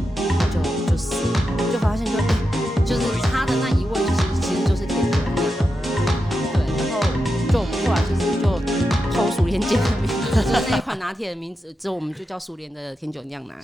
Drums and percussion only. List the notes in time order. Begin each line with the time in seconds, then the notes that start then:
0.06 high conga
0.17 open hi-hat, tambourine, cabasa
0.29 tambourine, cabasa, high woodblock
0.40 kick, clap, tambourine, high conga, cabasa
0.54 low conga
0.64 open hi-hat, tambourine, cabasa
0.77 tambourine, high conga, cabasa
0.87 kick, tambourine, cabasa
1.11 open hi-hat, tambourine, high conga, cabasa
1.24 cabasa
1.35 kick, clap, cabasa
1.48 low conga, high woodblock
1.59 open hi-hat, tambourine, high conga, cabasa, high woodblock
1.72 tambourine, cabasa
1.82 kick, cabasa
1.95 high conga
2.06 open hi-hat, tambourine, cabasa
2.19 cabasa, high woodblock
2.29 kick, clap, tambourine, high conga, cabasa
2.43 low conga
2.53 clap, open hi-hat, cabasa
2.66 tambourine, high conga, cabasa
2.77 kick, cabasa
2.90 open hi-hat
3.00 open hi-hat, tambourine, high conga, cabasa
3.13 tambourine, cabasa
3.24 kick, clap, cabasa
3.37 low conga, high woodblock
3.47 open hi-hat, tambourine, high conga, cabasa, high woodblock
3.61 tambourine, cabasa
3.71 kick, cabasa
3.84 high conga
3.95 open hi-hat, tambourine, cabasa
4.08 cabasa, high woodblock
4.18 kick, clap, tambourine, high conga, cabasa
4.31 low conga
4.42 open hi-hat, tambourine, cabasa
4.54 tambourine, high conga, cabasa
4.66 kick, cabasa
4.79 tambourine
4.90 open hi-hat, tambourine, high conga, cabasa
5.03 cabasa
5.13 kick, clap, cabasa
5.26 low conga, high woodblock
5.37 open hi-hat, tambourine, high conga, cabasa, high woodblock
5.50 tambourine, cabasa
5.60 kick, cabasa
5.73 tambourine, high conga
5.84 open hi-hat, tambourine, cabasa
5.97 tambourine, cabasa, high woodblock
6.07 kick, clap, tambourine, high conga, cabasa
6.21 tambourine, low conga
6.30 clap, open hi-hat, tambourine, cabasa
6.44 tambourine, high conga, cabasa
6.54 kick, tambourine, cabasa
6.68 open hi-hat
6.78 open hi-hat, tambourine, high conga, cabasa
6.91 tambourine, cabasa
7.02 kick, clap, cabasa
7.15 tambourine, low conga, high woodblock
7.25 open hi-hat, tambourine, high conga, cabasa, high woodblock
7.38 tambourine, cabasa
7.49 kick, crash, cabasa
7.62 closed hi-hat, high conga
7.73 open hi-hat, tambourine, cabasa
7.86 closed hi-hat, cabasa, high woodblock
7.95 kick, clap, tambourine, high conga, cabasa
8.09 closed hi-hat, low conga
8.20 open hi-hat, tambourine, cabasa
8.32 closed hi-hat, tambourine, high conga, cabasa
8.44 kick, tambourine, cabasa
8.56 closed hi-hat, tambourine
8.67 open hi-hat, tambourine, high conga, cabasa
8.80 closed hi-hat, tambourine, cabasa
8.91 kick, clap, cabasa
9.04 closed hi-hat, low conga, high woodblock
9.14 open hi-hat, tambourine, high conga, cabasa, high woodblock
9.28 closed hi-hat, tambourine, cabasa
9.38 kick, tambourine, cabasa
9.51 closed hi-hat, high conga
9.62 open hi-hat, tambourine, cabasa
9.75 closed hi-hat, tambourine, cabasa, high woodblock
9.85 kick, clap, tambourine, high conga, cabasa
9.98 closed hi-hat, low conga
10.08 clap, open hi-hat, tambourine, cabasa
10.22 closed hi-hat, tambourine, high conga, cabasa
10.33 kick, tambourine, cabasa
10.46 open hi-hat, tambourine
10.56 open hi-hat, tambourine, high conga, cabasa
10.70 closed hi-hat, tambourine, cabasa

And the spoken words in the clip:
然后就就试，就发现就哎、就是差的那一位，就其实其实就是甜酒酿。嗯，好酷哦。对，然后就我们后来就是就偷熟莲姐的名字，就是那一款拿铁的名字，之后我们就叫熟莲的甜酒酿拿铁。